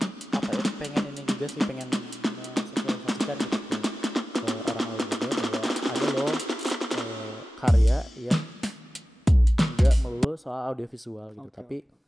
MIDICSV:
0, 0, Header, 1, 2, 480
1, 0, Start_track
1, 0, Tempo, 638298
1, 13, Time_signature, 4, 2, 24, 8
1, 7704, End_track
2, 0, Start_track
2, 0, Title_t, "Drums"
2, 11, Note_on_c, 9, 38, 82
2, 11, Note_on_c, 9, 42, 72
2, 12, Note_on_c, 9, 36, 113
2, 86, Note_off_c, 9, 38, 0
2, 86, Note_off_c, 9, 42, 0
2, 87, Note_off_c, 9, 36, 0
2, 157, Note_on_c, 9, 42, 51
2, 233, Note_off_c, 9, 42, 0
2, 250, Note_on_c, 9, 38, 75
2, 252, Note_on_c, 9, 36, 57
2, 322, Note_off_c, 9, 38, 0
2, 322, Note_on_c, 9, 38, 63
2, 327, Note_off_c, 9, 36, 0
2, 397, Note_off_c, 9, 38, 0
2, 397, Note_on_c, 9, 38, 56
2, 397, Note_on_c, 9, 42, 34
2, 443, Note_off_c, 9, 38, 0
2, 443, Note_on_c, 9, 38, 41
2, 472, Note_off_c, 9, 42, 0
2, 488, Note_off_c, 9, 38, 0
2, 488, Note_on_c, 9, 38, 83
2, 488, Note_on_c, 9, 42, 69
2, 563, Note_off_c, 9, 38, 0
2, 563, Note_off_c, 9, 42, 0
2, 636, Note_on_c, 9, 42, 51
2, 711, Note_off_c, 9, 42, 0
2, 727, Note_on_c, 9, 38, 85
2, 732, Note_on_c, 9, 36, 104
2, 802, Note_off_c, 9, 38, 0
2, 807, Note_off_c, 9, 36, 0
2, 877, Note_on_c, 9, 42, 34
2, 952, Note_off_c, 9, 42, 0
2, 968, Note_on_c, 9, 38, 89
2, 968, Note_on_c, 9, 42, 73
2, 1043, Note_off_c, 9, 38, 0
2, 1043, Note_off_c, 9, 42, 0
2, 1118, Note_on_c, 9, 42, 52
2, 1193, Note_off_c, 9, 42, 0
2, 1208, Note_on_c, 9, 38, 89
2, 1212, Note_on_c, 9, 36, 105
2, 1283, Note_off_c, 9, 38, 0
2, 1288, Note_off_c, 9, 36, 0
2, 1358, Note_on_c, 9, 42, 37
2, 1434, Note_off_c, 9, 42, 0
2, 1449, Note_on_c, 9, 38, 91
2, 1449, Note_on_c, 9, 42, 77
2, 1524, Note_off_c, 9, 38, 0
2, 1524, Note_off_c, 9, 42, 0
2, 1597, Note_on_c, 9, 42, 47
2, 1673, Note_off_c, 9, 42, 0
2, 1688, Note_on_c, 9, 38, 91
2, 1763, Note_off_c, 9, 38, 0
2, 1837, Note_on_c, 9, 42, 38
2, 1912, Note_off_c, 9, 42, 0
2, 1931, Note_on_c, 9, 38, 93
2, 1931, Note_on_c, 9, 42, 78
2, 1932, Note_on_c, 9, 36, 111
2, 2006, Note_off_c, 9, 38, 0
2, 2006, Note_off_c, 9, 42, 0
2, 2008, Note_off_c, 9, 36, 0
2, 2081, Note_on_c, 9, 38, 86
2, 2081, Note_on_c, 9, 42, 51
2, 2156, Note_off_c, 9, 38, 0
2, 2156, Note_off_c, 9, 42, 0
2, 2172, Note_on_c, 9, 36, 56
2, 2172, Note_on_c, 9, 38, 92
2, 2247, Note_off_c, 9, 36, 0
2, 2247, Note_off_c, 9, 38, 0
2, 2320, Note_on_c, 9, 38, 83
2, 2320, Note_on_c, 9, 42, 37
2, 2396, Note_off_c, 9, 38, 0
2, 2396, Note_off_c, 9, 42, 0
2, 2410, Note_on_c, 9, 38, 94
2, 2410, Note_on_c, 9, 42, 77
2, 2486, Note_off_c, 9, 38, 0
2, 2486, Note_off_c, 9, 42, 0
2, 2560, Note_on_c, 9, 38, 87
2, 2560, Note_on_c, 9, 42, 49
2, 2635, Note_off_c, 9, 38, 0
2, 2635, Note_off_c, 9, 42, 0
2, 2650, Note_on_c, 9, 38, 98
2, 2653, Note_on_c, 9, 36, 108
2, 2725, Note_off_c, 9, 38, 0
2, 2728, Note_off_c, 9, 36, 0
2, 2797, Note_on_c, 9, 38, 85
2, 2797, Note_on_c, 9, 42, 37
2, 2872, Note_off_c, 9, 38, 0
2, 2872, Note_off_c, 9, 42, 0
2, 2889, Note_on_c, 9, 38, 98
2, 2889, Note_on_c, 9, 42, 75
2, 2964, Note_off_c, 9, 38, 0
2, 2964, Note_off_c, 9, 42, 0
2, 3037, Note_on_c, 9, 38, 86
2, 3037, Note_on_c, 9, 42, 56
2, 3112, Note_off_c, 9, 38, 0
2, 3112, Note_off_c, 9, 42, 0
2, 3127, Note_on_c, 9, 38, 96
2, 3132, Note_on_c, 9, 36, 104
2, 3202, Note_off_c, 9, 38, 0
2, 3208, Note_off_c, 9, 36, 0
2, 3275, Note_on_c, 9, 38, 92
2, 3275, Note_on_c, 9, 42, 37
2, 3350, Note_off_c, 9, 38, 0
2, 3350, Note_off_c, 9, 42, 0
2, 3369, Note_on_c, 9, 38, 98
2, 3369, Note_on_c, 9, 42, 84
2, 3444, Note_off_c, 9, 38, 0
2, 3444, Note_off_c, 9, 42, 0
2, 3516, Note_on_c, 9, 38, 89
2, 3516, Note_on_c, 9, 42, 51
2, 3591, Note_off_c, 9, 38, 0
2, 3591, Note_off_c, 9, 42, 0
2, 3609, Note_on_c, 9, 38, 105
2, 3684, Note_off_c, 9, 38, 0
2, 3757, Note_on_c, 9, 38, 90
2, 3757, Note_on_c, 9, 42, 40
2, 3832, Note_off_c, 9, 38, 0
2, 3832, Note_off_c, 9, 42, 0
2, 3848, Note_on_c, 9, 38, 98
2, 3848, Note_on_c, 9, 42, 78
2, 3852, Note_on_c, 9, 36, 122
2, 3922, Note_off_c, 9, 38, 0
2, 3922, Note_on_c, 9, 38, 89
2, 3924, Note_off_c, 9, 42, 0
2, 3928, Note_off_c, 9, 36, 0
2, 3997, Note_off_c, 9, 38, 0
2, 3998, Note_on_c, 9, 38, 94
2, 3998, Note_on_c, 9, 42, 58
2, 4041, Note_off_c, 9, 38, 0
2, 4041, Note_on_c, 9, 38, 93
2, 4073, Note_off_c, 9, 42, 0
2, 4088, Note_off_c, 9, 38, 0
2, 4088, Note_on_c, 9, 38, 102
2, 4092, Note_on_c, 9, 36, 60
2, 4162, Note_off_c, 9, 38, 0
2, 4162, Note_on_c, 9, 38, 91
2, 4168, Note_off_c, 9, 36, 0
2, 4237, Note_off_c, 9, 38, 0
2, 4237, Note_on_c, 9, 38, 85
2, 4237, Note_on_c, 9, 42, 39
2, 4249, Note_off_c, 9, 38, 0
2, 4249, Note_on_c, 9, 38, 73
2, 4285, Note_off_c, 9, 38, 0
2, 4285, Note_on_c, 9, 38, 91
2, 4300, Note_off_c, 9, 38, 0
2, 4300, Note_on_c, 9, 38, 57
2, 4312, Note_off_c, 9, 42, 0
2, 4332, Note_off_c, 9, 38, 0
2, 4332, Note_on_c, 9, 38, 46
2, 4332, Note_on_c, 9, 42, 79
2, 4380, Note_off_c, 9, 38, 0
2, 4380, Note_on_c, 9, 38, 54
2, 4403, Note_off_c, 9, 38, 0
2, 4403, Note_on_c, 9, 38, 91
2, 4407, Note_off_c, 9, 42, 0
2, 4411, Note_off_c, 9, 38, 0
2, 4411, Note_on_c, 9, 38, 65
2, 4479, Note_off_c, 9, 38, 0
2, 4479, Note_on_c, 9, 38, 95
2, 4479, Note_on_c, 9, 42, 55
2, 4490, Note_off_c, 9, 38, 0
2, 4490, Note_on_c, 9, 38, 84
2, 4523, Note_off_c, 9, 38, 0
2, 4523, Note_on_c, 9, 38, 93
2, 4540, Note_off_c, 9, 38, 0
2, 4540, Note_on_c, 9, 38, 91
2, 4554, Note_off_c, 9, 42, 0
2, 4571, Note_off_c, 9, 38, 0
2, 4571, Note_on_c, 9, 38, 110
2, 4572, Note_on_c, 9, 36, 105
2, 4643, Note_off_c, 9, 38, 0
2, 4643, Note_on_c, 9, 38, 93
2, 4647, Note_off_c, 9, 36, 0
2, 4718, Note_off_c, 9, 38, 0
2, 4718, Note_on_c, 9, 38, 97
2, 4718, Note_on_c, 9, 42, 38
2, 4763, Note_off_c, 9, 38, 0
2, 4763, Note_on_c, 9, 38, 110
2, 4794, Note_off_c, 9, 42, 0
2, 4810, Note_on_c, 9, 42, 82
2, 4839, Note_off_c, 9, 38, 0
2, 4885, Note_off_c, 9, 42, 0
2, 4885, Note_on_c, 9, 38, 92
2, 4957, Note_on_c, 9, 42, 26
2, 4960, Note_off_c, 9, 38, 0
2, 4971, Note_off_c, 9, 42, 0
2, 4971, Note_on_c, 9, 42, 29
2, 4984, Note_off_c, 9, 42, 0
2, 4984, Note_on_c, 9, 42, 33
2, 5000, Note_off_c, 9, 42, 0
2, 5000, Note_on_c, 9, 42, 36
2, 5004, Note_on_c, 9, 38, 104
2, 5013, Note_off_c, 9, 42, 0
2, 5013, Note_on_c, 9, 42, 43
2, 5024, Note_off_c, 9, 42, 0
2, 5024, Note_on_c, 9, 42, 45
2, 5037, Note_off_c, 9, 42, 0
2, 5037, Note_on_c, 9, 42, 51
2, 5049, Note_off_c, 9, 38, 0
2, 5049, Note_on_c, 9, 38, 108
2, 5052, Note_on_c, 9, 36, 110
2, 5112, Note_off_c, 9, 42, 0
2, 5123, Note_off_c, 9, 38, 0
2, 5123, Note_on_c, 9, 38, 94
2, 5127, Note_off_c, 9, 36, 0
2, 5198, Note_off_c, 9, 38, 0
2, 5198, Note_on_c, 9, 38, 105
2, 5198, Note_on_c, 9, 42, 40
2, 5246, Note_off_c, 9, 38, 0
2, 5246, Note_on_c, 9, 38, 102
2, 5274, Note_off_c, 9, 42, 0
2, 5321, Note_off_c, 9, 38, 0
2, 5773, Note_on_c, 9, 36, 121
2, 5773, Note_on_c, 9, 42, 84
2, 5773, Note_on_c, 9, 49, 101
2, 5848, Note_off_c, 9, 36, 0
2, 5848, Note_off_c, 9, 42, 0
2, 5848, Note_off_c, 9, 49, 0
2, 5921, Note_on_c, 9, 42, 68
2, 5996, Note_off_c, 9, 42, 0
2, 6250, Note_on_c, 9, 38, 113
2, 6250, Note_on_c, 9, 42, 79
2, 6326, Note_off_c, 9, 38, 0
2, 6326, Note_off_c, 9, 42, 0
2, 6492, Note_on_c, 9, 40, 57
2, 6492, Note_on_c, 9, 46, 65
2, 6567, Note_off_c, 9, 40, 0
2, 6567, Note_off_c, 9, 46, 0
2, 6731, Note_on_c, 9, 42, 86
2, 6806, Note_off_c, 9, 42, 0
2, 6972, Note_on_c, 9, 42, 67
2, 6973, Note_on_c, 9, 36, 111
2, 7048, Note_off_c, 9, 42, 0
2, 7049, Note_off_c, 9, 36, 0
2, 7121, Note_on_c, 9, 42, 41
2, 7196, Note_off_c, 9, 42, 0
2, 7212, Note_on_c, 9, 38, 127
2, 7212, Note_on_c, 9, 42, 87
2, 7287, Note_off_c, 9, 38, 0
2, 7287, Note_off_c, 9, 42, 0
2, 7360, Note_on_c, 9, 40, 52
2, 7360, Note_on_c, 9, 42, 54
2, 7361, Note_on_c, 9, 36, 61
2, 7406, Note_off_c, 9, 42, 0
2, 7406, Note_on_c, 9, 42, 65
2, 7435, Note_off_c, 9, 40, 0
2, 7437, Note_off_c, 9, 36, 0
2, 7452, Note_on_c, 9, 46, 65
2, 7481, Note_off_c, 9, 42, 0
2, 7527, Note_off_c, 9, 46, 0
2, 7704, End_track
0, 0, End_of_file